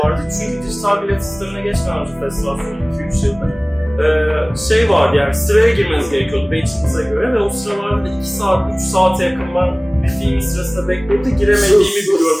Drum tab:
HH |x--------x--x-----x-----x--------x--------x-----|x-----x-----------x-----x-----x--------------x--|x--------x--x-----x-----x--------x--------x-----|x-----x-----------x-x-x-x-x-x-x--------------x--|
CP |------------------------x-----------------------|------------------------x-----------------------|------------------------x-----------------------|------------------------x-----------------------|
SD |------------------------------------------------|------------------------------------------------|------------------------------------------------|---------------------------r--------------------|
BD |o-----------------------------o-----------------|o-----------------------------o--------o--o-----|o-----------------------------o-----------------|o-----------------o-----------o--------o--o-----|

HH |x--------x--x-----x-----x--------x--------x-----|x-----x-----------x-----x-----x--------------x--|x--------x--x-----x-----x--------x--------x-----|
CP |------------------------x-----------------------|------------------------x-----------------------|------------------------x-----------------------|
SD |------------------------------------------------|------------------------------------------------|------------------------------------------------|
BD |o-----------------------------o-----------------|o-----------------------------o--------o--o-----|o-----------------------------o-----------------|